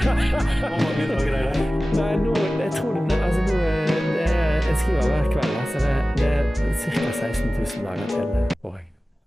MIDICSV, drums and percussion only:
0, 0, Header, 1, 2, 480
1, 0, Start_track
1, 0, Tempo, 769231
1, 9, Time_signature, 4, 2, 24, 8
1, 5326, End_track
2, 0, Start_track
2, 0, Title_t, "Drums"
2, 13, Note_on_c, 9, 42, 85
2, 76, Note_off_c, 9, 42, 0
2, 247, Note_on_c, 9, 82, 48
2, 309, Note_off_c, 9, 82, 0
2, 496, Note_on_c, 9, 42, 64
2, 507, Note_on_c, 9, 38, 108
2, 558, Note_off_c, 9, 42, 0
2, 569, Note_off_c, 9, 38, 0
2, 741, Note_on_c, 9, 82, 47
2, 803, Note_off_c, 9, 82, 0
2, 962, Note_on_c, 9, 42, 73
2, 1024, Note_off_c, 9, 42, 0
2, 1126, Note_on_c, 9, 38, 35
2, 1188, Note_off_c, 9, 38, 0
2, 1209, Note_on_c, 9, 82, 47
2, 1271, Note_off_c, 9, 82, 0
2, 1467, Note_on_c, 9, 42, 75
2, 1470, Note_on_c, 9, 38, 105
2, 1529, Note_off_c, 9, 42, 0
2, 1532, Note_off_c, 9, 38, 0
2, 1693, Note_on_c, 9, 82, 51
2, 1755, Note_off_c, 9, 82, 0
2, 1934, Note_on_c, 9, 42, 96
2, 1996, Note_off_c, 9, 42, 0
2, 2166, Note_on_c, 9, 82, 46
2, 2228, Note_off_c, 9, 82, 0
2, 2416, Note_on_c, 9, 42, 69
2, 2428, Note_on_c, 9, 38, 109
2, 2479, Note_off_c, 9, 42, 0
2, 2490, Note_off_c, 9, 38, 0
2, 2663, Note_on_c, 9, 82, 49
2, 2725, Note_off_c, 9, 82, 0
2, 2883, Note_on_c, 9, 42, 76
2, 2945, Note_off_c, 9, 42, 0
2, 3130, Note_on_c, 9, 82, 50
2, 3192, Note_off_c, 9, 82, 0
2, 3386, Note_on_c, 9, 42, 73
2, 3389, Note_on_c, 9, 38, 108
2, 3449, Note_off_c, 9, 42, 0
2, 3451, Note_off_c, 9, 38, 0
2, 3614, Note_on_c, 9, 82, 51
2, 3676, Note_off_c, 9, 82, 0
2, 3853, Note_on_c, 9, 42, 81
2, 3915, Note_off_c, 9, 42, 0
2, 4086, Note_on_c, 9, 82, 49
2, 4149, Note_off_c, 9, 82, 0
2, 4335, Note_on_c, 9, 42, 62
2, 4346, Note_on_c, 9, 38, 113
2, 4397, Note_off_c, 9, 42, 0
2, 4408, Note_off_c, 9, 38, 0
2, 4582, Note_on_c, 9, 42, 48
2, 4582, Note_on_c, 9, 82, 44
2, 4645, Note_off_c, 9, 42, 0
2, 4645, Note_off_c, 9, 82, 0
2, 4802, Note_on_c, 9, 42, 73
2, 4865, Note_off_c, 9, 42, 0
2, 4966, Note_on_c, 9, 38, 31
2, 5029, Note_off_c, 9, 38, 0
2, 5048, Note_on_c, 9, 42, 47
2, 5048, Note_on_c, 9, 82, 49
2, 5111, Note_off_c, 9, 42, 0
2, 5111, Note_off_c, 9, 82, 0
2, 5304, Note_on_c, 9, 42, 75
2, 5307, Note_on_c, 9, 38, 102
2, 5326, Note_off_c, 9, 38, 0
2, 5326, Note_off_c, 9, 42, 0
2, 5326, End_track
0, 0, End_of_file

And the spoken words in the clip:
Hvor mange dager er det? Nei, nå, jeg tror det, altså nå, det er, Jeg skriver hver kveld, altså så det, det er ca. 16 000 dager til, år.